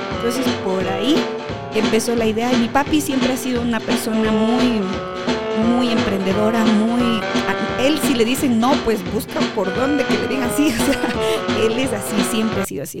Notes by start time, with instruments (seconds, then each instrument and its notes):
Already playing: tenor saxophone G3
0.00 steel-string acoustic guitar G3 C#4 G4 A4
0.11 upright bass D2, steel-string acoustic guitar D3 A3 C4 F#4 A4, tenor saxophone F#3, kick, snare
0.32 tenor saxophone E3, steel-string acoustic guitar C4 F#4 A4, muted upright bass stroke, snare
0.39 snare
0.45 upright bass G2, steel-string acoustic guitar D3 A3 C4 F#4 A4, tenor saxophone D3, snare, hi-hat pedal
0.68 steel-string acoustic guitar C4 F#4 A4, muted upright bass stroke, snare
0.80 upright bass A2, tenor saxophone E3, steel-string acoustic guitar A3 C4 F#4 A4, kick, snare
1.02 steel-string acoustic guitar C4 F#4 A4, muted upright bass stroke, snare
1.14 upright bass B2, steel-string acoustic guitar D3 A3 C4 F#4 A4, tenor saxophone D3, snare, hi-hat pedal
1.37 upright bass A2, tenor saxophone D3, steel-string acoustic guitar C4 F#4 A4, snare
1.49 upright bass A1, steel-string acoustic guitar A2 E3 G3 C#4 G4 A4, tenor saxophone C#3, kick, snare
1.71 steel-string acoustic guitar G3 C#4 G4 A4, muted upright bass stroke, snare
1.77 snare
1.83 upright bass C#2, steel-string acoustic guitar A2 E3 G3 C#4 G4 A4, snare, hi-hat pedal
2.05 steel-string acoustic guitar G3 C#4 G4 A4, muted upright bass stroke, snare
2.17 upright bass G1, steel-string acoustic guitar G3 C#4 G4 A4, kick, snare
2.39 steel-string acoustic guitar G3 C#4 G4 A4, muted upright bass stroke, snare
2.45 snare
2.52 upright bass A1, steel-string acoustic guitar A2 E3 G3 C#4 G4 A4, snare, hi-hat pedal
2.74 steel-string acoustic guitar G3 C#4 G4 A4, muted upright bass stroke, snare
2.86 upright bass A1, steel-string acoustic guitar A2 E3 G3 C#4 G4 A4, kick, snare
3.07 steel-string acoustic guitar G3 C#4 G4 A4, muted upright bass stroke, snare
3.15 snare
3.21 upright bass D2, steel-string acoustic guitar A2 E3 G3 C#4 G4 A4, snare, hi-hat pedal
3.43 steel-string acoustic guitar G3 C#4 G4 A4, muted upright bass stroke, snare
3.55 upright bass E2, steel-string acoustic guitar G3 C#4 G4 A4, kick, snare
3.77 steel-string acoustic guitar G3 C#4 G4 A4, muted upright bass stroke, snare
3.89 upright bass F#2, steel-string acoustic guitar A2 E3 G3 C#4 G4 A4, snare, hi-hat pedal
4.11 upright bass E2, steel-string acoustic guitar G3 C#4 G4 A4, tenor saxophone A3, snare
4.25 upright bass D2, steel-string acoustic guitar C4 F#4 A4, kick, snare
4.46 steel-string acoustic guitar C4 F#4 A4, muted upright bass stroke, snare
4.53 snare
4.58 upright bass F#2, steel-string acoustic guitar D3 A3 C4 F#4 A4, snare, hi-hat pedal
4.80 tenor saxophone F#3, steel-string acoustic guitar C4 F#4 A4, muted upright bass stroke, snare
4.87 snare
4.93 upright bass C2, steel-string acoustic guitar A3 C4 F#4 A4, kick, snare
5.15 steel-string acoustic guitar F#4 A4, muted upright bass stroke, snare
5.19 steel-string acoustic guitar C4
5.27 upright bass D2, steel-string acoustic guitar D3 A3 C4 F#4 A4, tenor saxophone A3, snare, hi-hat pedal
5.49 steel-string acoustic guitar C4 F#4 A4, muted upright bass stroke, snare
5.62 upright bass D2, steel-string acoustic guitar D3 A3 C4 F4 A4, tenor saxophone F3, kick, snare
5.84 tenor saxophone E3, steel-string acoustic guitar C4 F4 A4, muted upright bass stroke, snare
5.96 upright bass G2, steel-string acoustic guitar D3 A3 C4 F4 A4, snare, hi-hat pedal
6.18 tenor saxophone D3, steel-string acoustic guitar C4 F4 A4, muted upright bass stroke, snare
6.25 snare
6.30 upright bass A2, tenor saxophone F3, steel-string acoustic guitar A3 C4 F4 A4, kick, snare
6.53 steel-string acoustic guitar C4 F4 A4, muted upright bass stroke, snare
6.59 snare
6.65 upright bass B2, steel-string acoustic guitar D3 A3 C4 F4 A4, snare, hi-hat pedal
6.86 upright bass A2, tenor saxophone F3, steel-string acoustic guitar F4 A4, snare
6.91 steel-string acoustic guitar C4
6.99 upright bass A1, steel-string acoustic guitar A2 E3 G3 C#4 E4 A4, tenor saxophone F#3, kick, snare
7.21 tenor saxophone G3, steel-string acoustic guitar G3 C#4 E4 A4, muted upright bass stroke, snare
7.28 snare
7.34 upright bass C#2, steel-string acoustic guitar A2 E3 G3 C#4 E4 A4, snare, hi-hat pedal
7.56 steel-string acoustic guitar G3 C#4 E4 A4, muted upright bass stroke, snare
7.62 snare
7.69 upright bass G1, steel-string acoustic guitar C#4 E4 A4, kick, snare
7.90 steel-string acoustic guitar G3 C#4 E4 A4, muted upright bass stroke, snare
7.97 snare
8.03 upright bass A1, steel-string acoustic guitar A2 E3 G3 C#4 E4 A4, snare, hi-hat pedal
8.25 steel-string acoustic guitar G3 C#4 E4 A4, muted upright bass stroke, snare
8.31 snare
8.37 upright bass A1, steel-string acoustic guitar A2 E3 G3 C#4 E4 A4, kick, snare
8.58 steel-string acoustic guitar G3 C#4 E4 A4, muted upright bass stroke, snare
8.65 snare
8.71 upright bass D2, steel-string acoustic guitar A2 E3 G3 C#4 E4 A4, snare, hi-hat pedal
8.93 steel-string acoustic guitar G3 C#4 E4 A4, muted upright bass stroke, snare
9.06 upright bass E2, steel-string acoustic guitar G3 C#4 E4 A4, kick, snare
9.27 steel-string acoustic guitar G3 C#4 E4 A4, muted upright bass stroke, snare
9.34 snare
9.40 upright bass F#2, steel-string acoustic guitar A2 E3 G3 C#4 E4 A4, snare, hi-hat pedal
9.62 upright bass D#2, steel-string acoustic guitar G3 C#4 E4 A4, tenor saxophone B3, snare
9.74 upright bass E1, steel-string acoustic guitar E3 G#3 D4 E4 B4, kick, snare
9.96 steel-string acoustic guitar D4 E4 B4, muted upright bass stroke, snare
10.03 snare
10.09 upright bass G#1, steel-string acoustic guitar E3 G#3 D4 E4 B4, snare, hi-hat pedal
10.31 tenor saxophone G#3, steel-string acoustic guitar D4 E4 B4, muted upright bass stroke, snare
10.44 upright bass D2, steel-string acoustic guitar G#3 D4 E4 B4, kick, snare
10.66 steel-string acoustic guitar D4 E4 B4, muted upright bass stroke, snare
10.79 upright bass E1, steel-string acoustic guitar E3 G#3 D4 E4 B4, tenor saxophone B3, snare, hi-hat pedal
11.00 steel-string acoustic guitar D4 E4 B4, muted upright bass stroke, snare
11.13 upright bass D2, steel-string acoustic guitar D3 A3 C4 F#4 A4, tenor saxophone A3, kick, snare
11.35 tenor saxophone F#3, steel-string acoustic guitar C4 F#4 A4, muted upright bass stroke, snare
11.48 upright bass G2, steel-string acoustic guitar D3 A3 C4 F#4 A4, snare, hi-hat pedal
11.70 tenor saxophone D3, steel-string acoustic guitar C4 F#4 A4, muted upright bass stroke, snare
11.83 upright bass A2, tenor saxophone C3, steel-string acoustic guitar A3 C4 F#4 A4, kick, snare
12.04 tenor saxophone E3, steel-string acoustic guitar C4 F#4 A4, muted upright bass stroke, snare
12.11 snare
12.17 upright bass B2, steel-string acoustic guitar D3 A3 C4 F#4 A4, tenor saxophone F#3, snare, hi-hat pedal
12.39 upright bass G1, tenor saxophone F#3, steel-string acoustic guitar C4 F#4 A4, snare
12.46 snare
12.51 upright bass A1, steel-string acoustic guitar A2 E3 G3 C#4 E4 A4, tenor saxophone G3, kick, snare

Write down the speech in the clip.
Entonces por ahí empezó la idea. Y mi papi siempre ha sido una persona muy, muy emprendedora, muy... Él si le dicen no, pues busca por dónde que le digan sí. O sea, él es así, siempre ha sido así.